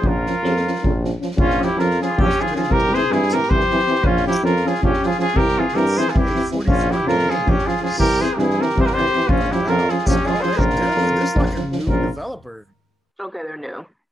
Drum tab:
SD |--o-oooo--o-oo|-oo-ooo--o-ooo|--o-oooo-ooooo|-oo-oooo-ooooo|
BD |o-------o-----|o-------o-----|o-------o-----|o-------o-----|

SD |-o-oo-oo-oo-oo|-oo-ooo--ooooo|-oo-oooo-ooooo|-oo-oooo-ooooo|
BD |o-------o-----|o-------o-----|o-------o-----|o-------o-----|

SD |-oooo-o--oo-oo|--------------|
BD |o-------o-----|o-------------|